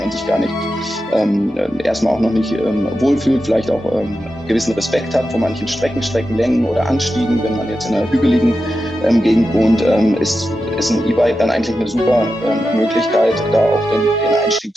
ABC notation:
X:1
M:3/4
L:1/8
Q:1/4=136
K:E
V:1 name="Violin section"
b g c' b a g | [K:D] d6- | d6 | e6- |
e6 | [K:A] f6 | _e6 | e4 c2- |
c4 B z | c z4 z | d z4 z |]
V:2 name="Violin section"
e4- e z | [K:D] F6- | F6 | G6- |
G6 | [K:A] A6- | A6 | G4 A2- |
A4 G z | c2 e4 | B2 d2 e2 |]
V:3 name="Viola section"
G,4- G, z | [K:D] A,6- | A,6 | B,6- |
B,6 | [K:A] D6 | _E6 | B,4 E2- |
E4- E z | F E C D E F | G6 |]
V:4 name="Cello section" clef=bass
E4- E z | [K:D] D,,6 | F,,6 | E,,6 |
G,,6 | [K:A] F,,6 | =F,,6 | E,,4 F,,2 |
E,,4- E,, z | A,,2 z4 | G,,2 z4 |]
V:5 name="Double bass section" clef=bass
E,,4- E,, z | [K:D] D,,6 | F,,,6 | E,,,6 |
G,,,6 | [K:A] F,,,6 | =F,,,6 | E,,,4 F,,,2 |
E,,,4- E,,, z | A,,,2 z4 | G,,,2 z4 |]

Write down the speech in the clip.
man sich gar nicht ähm, erstmal auch noch nicht ähm, wohlfühlt, vielleicht auch ähm, gewissen Respekt hat vor manchen Strecken, Streckenlängen oder Anstiegen. Wenn man jetzt in einer hügeligen ähm, Gegend wohnt, ähm, ist, ist ein E-Bike dann eigentlich eine super ähm, Möglichkeit, da auch den, den Einstieg